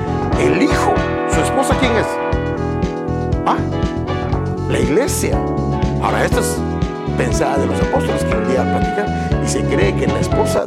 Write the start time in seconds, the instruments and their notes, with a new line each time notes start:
Already playing: tine electric piano E3 B3 D4 F#4 A4, violin section F#4 F#5, flugelhorn A4
0.06 fingered electric bass E1, tine electric piano E3 B3 D4 F#4 G#4, open hi-hat
0.10 flugelhorn G#4
0.21 fingered electric bass F#1, closed hi-hat
0.30 fingered electric bass E1, tine electric piano E3 B3 D4 F#4, violin section E4 E5, kick, snare, crash
0.35 flugelhorn F#4
0.69 fingered electric bass E1, tine electric piano E3 B3 D4 F#4, violin section E4 E5, kick, snare
0.95 fingered electric bass E1, tine electric piano E3 B3 D4 F#4 B4, violin section E4 E5, kick, snare
1.32 fingered electric bass E1, tine electric piano E3 B3 D4 F#4 B4, violin section E4 E5, kick, snare
1.70 fingered electric bass E1, tine electric piano E3 B3 D4 F#4 B4, violin section E4 E5, kick, snare
1.81 fingered electric bass E1, tine electric piano E3 B3 D4 F#4 B4, violin section E4 E5, kick, snare, crash
2.31 fingered electric bass E1, tine electric piano E3 B3 D4 F#4 G#4, flugelhorn B4, kick, closed hi-hat
2.46 closed hi-hat
2.57 fingered electric bass E1, flugelhorn G#4, open hi-hat
2.71 closed hi-hat
2.82 kick, snare
2.96 closed hi-hat
3.07 fingered electric bass E1, flugelhorn F#4, open hi-hat
3.21 closed hi-hat
3.32 flugelhorn E4, kick, closed hi-hat
3.47 closed hi-hat
3.57 fingered electric bass F#1, open hi-hat
3.70 violin section B3 G#4 D5, flugelhorn E4, closed hi-hat
3.83 kick, snare
3.96 fingered electric bass E1, closed hi-hat
4.06 fingered electric bass F#1, violin section B3 G#4 D5, flugelhorn F#4, open hi-hat
4.22 fingered electric bass E1, closed hi-hat
4.31 fingered electric bass F#1, tine electric piano F#3 C#4 E4 F#4 A4, kick, closed hi-hat
4.46 closed hi-hat
4.57 fingered electric bass F#1, flugelhorn A4, open hi-hat
4.72 closed hi-hat
4.82 kick, snare
4.96 closed hi-hat
5.07 fingered electric bass E1, open hi-hat
5.21 closed hi-hat
5.31 fingered electric bass D2, tine electric piano D3 A3 C#4 E4 F#4, kick, closed hi-hat
5.47 closed hi-hat
5.57 fingered electric bass C#2, open hi-hat
5.71 violin section A3 F#4 C#5, closed hi-hat
5.82 fingered electric bass C#2, kick, snare
5.96 closed hi-hat
6.07 fingered electric bass D2, violin section A3 F#4 C#5, snare, open hi-hat
6.21 closed hi-hat
6.31 fingered electric bass E2, string section D3 G#3 E4, tine electric piano E3 B3 D4 F#4 G#4, flugelhorn B4, kick, closed hi-hat
6.45 closed hi-hat
6.56 fingered electric bass E2, flugelhorn G#4, open hi-hat
6.71 closed hi-hat
6.82 kick, snare
6.95 closed hi-hat
7.06 fingered electric bass D2, flugelhorn F#4, open hi-hat
7.20 closed hi-hat
7.31 flugelhorn E4, kick, closed hi-hat
7.46 closed hi-hat
7.56 fingered electric bass F#2, open hi-hat
7.70 violin section B3 G#4 D5, flugelhorn B4, closed hi-hat
7.82 kick, snare
7.95 fingered electric bass E2, closed hi-hat
8.06 fingered electric bass D2, violin section G#3 E4 B4, flugelhorn C#5, snare, open hi-hat
8.21 fingered electric bass E2, closed hi-hat
8.30 fingered electric bass F#2, string section E3 A3 F#4, tine electric piano F#3 C#4 E4 G#4 A4, kick, closed hi-hat
8.44 closed hi-hat
8.56 fingered electric bass F#2, flugelhorn F#5, open hi-hat
8.70 closed hi-hat
8.82 kick, snare
8.95 closed hi-hat
9.06 fingered electric bass E2, open hi-hat
9.20 closed hi-hat
9.30 fingered electric bass D2, tine electric piano D3 D4 E4 F#4 C#5, string section D3 F#4 C#5, kick, closed hi-hat
9.46 closed hi-hat
9.56 fingered electric bass C#2, open hi-hat
9.71 violin section A3 F#4 C#5, closed hi-hat
9.82 fingered electric bass C#2, kick, snare
10.07 fingered electric bass E1, violin section A3 F#4 C#5, snare
10.21 snare
10.30 fingered electric bass F#1, string section E3 A3 F#4, tine electric piano F#3 C#4 E4 G#4 A4, violin section A3 F#4 C#5, flugelhorn E5, kick, crash
10.45 closed hi-hat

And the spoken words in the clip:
El hijo, su esposa, ¿quién es? Ah, la iglesia. Ahora, esto es pensada de los apóstoles que un día al platicar, y se cree que la esposa